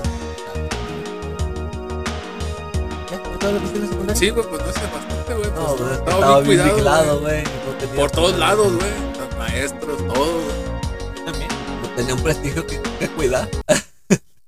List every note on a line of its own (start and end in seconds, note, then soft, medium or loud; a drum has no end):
0.04 0.17 D#2 loud
0.04 0.24 F#3 loud
0.04 0.19 A#3 medium
0.04 0.24 A#3 medium
0.04 0.24 D#4 medium
0.04 13.61 A#4 medium
0.04 0.24 A#4 loud
0.04 0.68 A#4 loud
0.04 5.40 D#5 medium
0.04 5.40 A#5 medium
0.04 5.40 D#6 medium
0.04 kick loud
0.04 closed hi-hat loud
0.04 crash loud
0.21 0.34 D#2 medium
0.21 0.31 D#4 medium
0.21 closed hi-hat soft
0.38 0.44 F#4 loud
0.38 closed hi-hat medium
0.55 0.67 D#2 medium
0.55 1.02 F#3 medium
0.55 1.02 A#3 medium
0.55 1.02 D#4 medium
0.55 0.65 A#4 loud
0.55 1.02 A#4 medium
0.55 closed hi-hat soft
0.72 0.84 A#1 loud
0.72 0.78 A#3 medium
0.72 1.41 G#4 loud
0.72 snare loud
0.72 clap loud
0.72 closed hi-hat medium
0.89 1.01 D#2 medium
0.89 0.98 D#4 loud
0.89 closed hi-hat soft
1.05 1.69 F#3 loud
1.05 1.69 A#3 medium
1.05 1.69 D#4 medium
1.05 1.11 F#4 medium
1.05 1.69 A#4 loud
1.05 snare soft
1.05 closed hi-hat medium
1.22 1.35 D#2 medium
1.22 1.28 A#4 medium
1.22 closed hi-hat soft
1.39 1.52 D#2 loud
1.39 1.54 A#3 medium
1.39 1.65 F#4 loud
1.39 kick loud
1.39 closed hi-hat loud
1.56 1.68 D#2 medium
1.56 1.66 D#4 medium
1.56 closed hi-hat soft
1.66 1.75 G#4 medium
1.73 2.20 F#3 medium
1.73 2.19 A#3 medium
1.73 2.19 D#4 medium
1.73 1.79 F#4 loud
1.73 2.08 F#4 loud
1.73 2.19 A#4 medium
1.73 kick medium
1.73 closed hi-hat soft
1.90 2.02 D#2 medium
1.90 2.00 A#4 loud
1.90 closed hi-hat soft
2.07 2.19 D#2 loud
2.07 2.13 A#3 medium
2.07 2.76 G#4 loud
2.07 snare loud
2.07 clap loud
2.07 closed hi-hat loud
2.23 2.43 F#3 medium
2.23 2.43 A#3 medium
2.23 2.33 D#4 loud
2.23 2.43 D#4 medium
2.23 2.43 A#4 loud
2.23 closed hi-hat soft
2.40 2.53 D#2 medium
2.40 2.46 F#4 medium
2.40 open hi-hat medium
2.57 2.70 D#2 medium
2.57 2.63 A#4 medium
2.57 closed hi-hat soft
2.74 2.86 D#2 loud
2.74 2.94 F#3 loud
2.74 2.89 A#3 medium
2.74 2.94 A#3 medium
2.74 2.94 D#4 medium
2.74 3.43 F#4 loud
2.74 2.94 A#4 loud
2.74 kick loud
2.74 closed hi-hat loud
2.91 3.03 D#2 medium
2.91 3.01 D#4 medium
2.91 snare soft
2.91 closed hi-hat soft
3.08 3.14 F#4 loud
3.08 closed hi-hat medium
3.25 3.37 D#1 medium
3.25 3.71 F#3 medium
3.25 3.71 A#3 medium
3.25 3.71 D#4 medium
3.25 3.34 A#4 loud
3.25 3.71 A#4 medium
3.25 closed hi-hat soft
3.41 3.54 D#2 loud
3.41 3.47 A#3 medium
3.41 4.09 F4 loud
3.41 snare loud
3.41 clap loud
3.41 closed hi-hat loud
3.58 3.71 D#2 medium
3.58 3.68 D#4 loud
3.58 closed hi-hat soft
3.75 4.39 F#3 loud
3.75 4.39 A#3 medium
3.75 4.39 D#4 medium
3.75 3.81 F#4 medium
3.75 4.39 A#4 loud
3.75 closed hi-hat medium
3.92 4.04 D#2 medium
3.92 3.98 A#4 medium
3.92 kick medium
3.92 closed hi-hat soft
4.09 4.21 A#1 loud
4.09 4.24 A#3 medium
4.09 4.40 D#4 loud
4.09 kick loud
4.09 closed hi-hat medium
4.26 4.38 A#1 medium
4.26 4.36 D#4 medium
4.26 closed hi-hat soft
4.43 4.89 F#3 medium
4.43 4.89 A#3 medium
4.43 4.89 D#4 medium
4.43 4.49 F#4 loud
4.43 4.89 A#4 medium
4.43 4.74 C#5 loud
4.43 closed hi-hat soft
4.59 4.72 A#1 medium
4.59 4.69 A#4 loud
4.59 closed hi-hat soft
4.76 4.89 D#2 loud
4.76 4.82 A#3 medium
4.76 5.45 D#5 loud
4.76 snare loud
4.76 clap loud
4.76 closed hi-hat loud
4.93 5.13 F#3 loud
4.93 5.13 A#3 medium
4.93 5.03 D#4 loud
4.93 5.13 D#4 medium
4.93 5.13 A#4 loud
4.93 closed hi-hat soft
5.10 5.22 D#2 loud
5.10 5.16 F#4 medium
5.10 open hi-hat medium
5.27 5.39 D#2 medium
5.27 5.33 A#4 medium
5.27 closed hi-hat soft
5.44 5.56 A#1 loud
5.44 5.63 F3 loud
5.44 5.63 A#3 medium
5.44 5.59 A#3 medium
5.44 5.63 C#4 medium
5.44 13.61 C#4 medium
5.44 5.63 A#4 loud
5.44 5.77 C#5 loud
5.44 10.79 F5 medium
5.44 13.61 A#5 medium
5.44 kick loud
5.44 closed hi-hat loud
5.61 5.73 A#1 medium
5.61 5.70 C#4 medium
5.61 closed hi-hat soft
5.77 5.83 F4 loud
5.77 6.13 C#5 loud
5.77 closed hi-hat medium
5.94 6.07 A#1 medium
5.94 6.41 F3 medium
5.94 6.41 A#3 medium
5.94 6.41 C#4 medium
5.94 6.04 A#4 loud
5.94 6.41 A#4 medium
5.94 closed hi-hat soft
6.11 6.23 F2 loud
6.11 6.17 A#3 medium
6.11 6.78 D#5 loud
6.11 snare loud
6.11 clap medium
6.11 closed hi-hat medium
6.28 6.40 A#1 medium
6.28 6.38 C#4 loud
6.28 closed hi-hat soft
6.45 7.08 F3 loud
6.45 7.08 A#3 medium
6.45 7.08 C#4 medium
6.45 6.51 F4 medium
6.45 7.08 A#4 loud
6.45 snare soft
6.45 closed hi-hat medium
6.62 6.74 A#1 medium
6.62 6.68 A#4 medium
6.62 closed hi-hat soft
6.78 6.91 A#1 loud
6.78 6.93 A#3 medium
6.78 7.14 C#5 loud
6.78 kick loud
6.78 closed hi-hat loud
6.95 7.08 A#1 medium
6.95 7.05 C#4 medium
6.95 closed hi-hat soft
7.12 7.59 F3 medium
7.12 7.59 A#3 medium
7.12 7.59 C#4 medium
7.12 7.18 F4 loud
7.12 7.47 A#4 loud
7.12 7.59 A#4 medium
7.12 kick medium
7.12 closed hi-hat soft
7.29 7.41 A#1 medium
7.29 7.39 A#4 loud
7.29 closed hi-hat soft
7.46 7.58 A#1 loud
7.46 7.52 A#3 medium
7.46 7.79 C5 loud
7.46 snare loud
7.46 clap medium
7.46 closed hi-hat loud
7.63 7.82 F3 medium
7.63 7.82 A#3 medium
7.63 7.73 C#4 loud
7.63 7.82 C#4 medium
7.63 7.82 A#4 loud
7.63 closed hi-hat soft
7.80 7.92 A#1 loud
7.80 7.86 F4 medium
7.80 9.83 C#5 loud
7.80 open hi-hat medium
7.96 8.09 A#1 medium
7.96 8.02 A#4 medium
7.96 closed hi-hat soft
8.13 8.26 A#1 loud
8.13 8.33 F3 loud
8.13 8.28 A#3 medium
8.13 8.33 A#3 medium
8.13 8.33 C#4 medium
8.13 8.33 A#4 loud
8.13 kick loud
8.13 closed hi-hat medium
8.30 8.42 A#1 medium
8.30 8.40 C#4 medium
8.30 snare soft
8.30 closed hi-hat soft
8.47 8.53 F4 loud
8.47 closed hi-hat medium
8.64 8.76 A#2 medium
8.64 9.11 F3 medium
8.64 9.10 A#3 medium
8.64 9.10 C#4 medium
8.64 8.74 A#4 loud
8.64 9.11 A#4 medium
8.64 closed hi-hat soft
8.81 8.93 A#1 loud
8.81 8.87 A#3 medium
8.81 snare loud
8.81 clap medium
8.81 closed hi-hat medium
8.98 9.10 A#1 medium
8.98 9.07 C#4 loud
8.98 closed hi-hat soft
9.14 9.78 F3 loud
9.14 9.78 A#3 medium
9.14 9.78 C#4 medium
9.14 9.20 F4 medium
9.14 9.78 A#4 loud
9.14 closed hi-hat medium
9.31 9.44 A#1 medium
9.31 9.37 A#4 medium
9.31 kick medium
9.31 closed hi-hat soft
9.48 9.60 F2 loud
9.48 9.63 A#3 medium
9.48 kick loud
9.48 closed hi-hat medium
9.65 9.77 F2 medium
9.65 9.75 C#4 medium
9.65 closed hi-hat soft
9.82 10.28 F3 medium
9.82 10.28 A#3 medium
9.82 10.28 C#4 medium
9.82 9.92 F4 medium
9.82 10.17 A#4 loud
9.82 10.28 A#4 medium
9.82 closed hi-hat soft
9.99 10.11 F2 medium
9.99 10.09 F4 medium
9.99 closed hi-hat soft
10.15 10.28 A#1 loud
10.15 10.30 A#4 medium
10.15 10.85 C5 loud
10.15 snare loud
10.15 clap medium
10.15 closed hi-hat medium
10.32 10.79 F3 loud
10.32 10.42 A#3 medium
10.32 10.79 A#3 medium
10.32 10.79 C#4 medium
10.32 10.79 A#4 loud
10.32 closed hi-hat soft
10.49 10.62 A#1 medium
10.49 10.64 F4 medium
10.49 open hi-hat medium
10.66 10.78 A#1 medium
10.66 10.72 C#5 medium
10.66 closed hi-hat soft
10.83 10.95 F#1 loud
10.83 11.03 F#3 loud
10.83 10.98 A#3 medium
10.83 11.03 A#3 medium
10.83 11.03 C#4 medium
10.83 11.52 A#4 loud
10.83 11.03 A#4 loud
10.83 13.61 C#5 medium
10.83 kick loud
10.83 closed hi-hat medium
10.83 tambourine medium
11.00 11.12 F#1 medium
11.00 11.10 C#4 medium
11.00 closed hi-hat soft
11.00 tambourine soft
11.17 11.23 F#4 loud
11.17 closed hi-hat medium
11.34 11.46 F#1 medium
11.34 11.80 F#3 medium
11.34 11.80 A#3 medium
11.34 11.80 C#4 medium
11.34 11.43 A#4 loud
11.34 11.80 A#4 medium
11.34 closed hi-hat soft
11.34 tambourine medium
11.50 11.63 C#2 loud
11.50 11.56 A#3 medium
11.50 12.19 G#4 loud
11.50 snare loud
11.50 clap medium
11.50 closed hi-hat medium
11.50 tambourine medium
11.67 11.80 F#1 medium
11.67 11.77 C#4 loud
11.67 closed hi-hat soft
11.67 tambourine soft
11.84 12.48 F#3 loud
11.84 12.48 A#3 medium
11.84 12.48 C#4 medium
11.84 11.90 F#4 medium
11.84 12.48 A#4 loud
11.84 snare soft
11.84 closed hi-hat medium
12.01 12.13 F#1 medium
12.01 12.07 A#4 medium
12.01 closed hi-hat soft
12.01 tambourine medium
12.18 12.30 F#1 loud
12.18 12.33 A#3 medium
12.18 12.46 F#4 loud
12.18 kick loud
12.18 closed hi-hat medium
12.18 tambourine medium
12.35 12.47 F#1 medium
12.35 12.45 C#4 medium
12.35 closed hi-hat soft
12.35 tambourine soft
12.45 12.53 A#4 medium
12.52 12.98 F#3 medium
12.52 12.98 A#3 medium
12.52 12.98 C#4 medium
12.52 12.57 F#4 loud
12.52 12.87 G#4 loud
12.52 12.98 A#4 medium
12.52 kick medium
12.52 closed hi-hat soft
12.68 12.81 F#1 medium
12.68 12.78 A#4 loud
12.68 closed hi-hat soft
12.68 tambourine medium
12.85 12.98 F#1 loud
12.85 12.91 A#3 medium
12.85 13.52 A#4 loud
12.85 snare loud
12.85 clap medium
12.85 closed hi-hat medium
12.85 tambourine medium
13.02 13.22 F#3 medium
13.02 13.22 A#3 medium
13.02 13.12 C#4 loud
13.02 13.22 C#4 medium
13.02 13.22 A#4 loud
13.02 closed hi-hat soft
13.02 tambourine soft
13.19 13.31 F#1 loud
13.19 13.25 F#4 medium
13.19 open hi-hat medium
13.36 13.48 F#1 medium
13.36 13.42 A#4 medium
13.36 closed hi-hat soft
13.36 tambourine medium
13.53 13.61 F#1 loud
13.53 13.61 F#3 loud
13.53 13.61 A#3 medium
13.53 13.61 C#4 medium
13.53 13.61 G#4 loud
13.53 13.61 A#4 loud
13.53 kick loud
13.53 closed hi-hat medium
13.53 tambourine medium